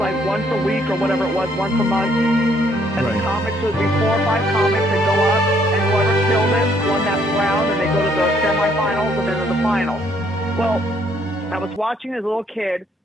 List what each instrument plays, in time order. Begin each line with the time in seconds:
Already playing: double bass section D#2, harp D#3 A#3 D#4 G4 G5, cello section C4, viola section G4, violin section A#4 D#5 G5, oboe C5, flute C5
0.13 harp G4
0.30 viola section A#3, violin section A4
0.48 harp D#5
0.65 violin section G4 D#5 C6, viola section C5, harp G5
0.99 violin section G4, viola section A#4, harp G5
1.18 harp D#5
1.33 viola section A4, violin section C5
1.53 harp G4
1.68 harp D#3, cello section A#3, viola section A#4, oboe A#4, flute A#4, violin section D#5
1.87 harp A#3
2.05 harp D#4
2.22 harp G4
2.56 harp D#5
2.71 double bass section F2, cello section G3, oboe G4, flute G4, violin section A#4 A#5, viola section C5, harp G5
3.07 violin section A#4, harp G5
3.24 harp D#5
3.43 violin section A4
3.58 harp G4
3.73 timpani G2, double bass section G2, harp G2, cello section D4, viola section B4, violin section B4 D5 G5, oboe D5, flute D5
3.92 harp D3
4.08 harp D4
4.24 harp G4
4.41 cello section G4, harp B4, flute G5, oboe G5
4.60 harp D5
4.75 cello section A4, viola section D5, violin section D5 A5, harp G5, oboe A5, flute A5
4.93 harp B5
5.11 harp G5
5.28 harp D5
5.46 harp B4
5.62 harp G4
5.77 harp G2, cello section G4, viola section B4, violin section B4 E5, flute G5, oboe G5
5.96 harp D3
6.12 harp D4
6.29 harp G4
6.46 cello section B3, oboe B4, flute B4, harp B4
6.64 harp D5
6.80 double bass section E2, cello section D4, viola section A4, violin section B4 G5, flute D5, oboe D5, harp G5
6.98 harp B5
7.14 viola section G4, violin section A4, harp G5
7.32 harp D5
7.48 viola section B4, harp B4, violin section B4
7.66 harp G4
7.82 double bass section D#2, harp D#3, cello section D#4, viola section A#4, violin section C5 D#5 G5, flute D#5, oboe D#5
8.19 harp D#4, violin section A5
8.36 harp G4
8.53 violin section G5
8.71 harp D#5
8.88 double bass section D#2, cello section A#3, viola section G4, flute A#4, oboe A#4, violin section G5, harp G5
9.07 harp A#5
9.24 viola section F4, violin section F5, harp G5
9.43 harp D#5
9.60 viola section G4, violin section D#5
9.80 harp G4
9.97 harp F#2, double bass section F#2, cello section A#3, violin section A#4 C#5 F#5, viola section A#4, flute A#4, oboe A#4
10.17 harp E3
10.52 harp E4
10.71 harp F#4
10.89 harp C#5
11.07 clarinet D4, violin section C#5, harp E5
11.25 harp F#5
11.43 violin section B4, harp E5
11.62 harp C#5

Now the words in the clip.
like once a week or whatever it was once a month and Right. the comics would be four or five comics that go up and whoever killed it won that round and they go to the semifinals and then to the finals well I was watching as a little kid,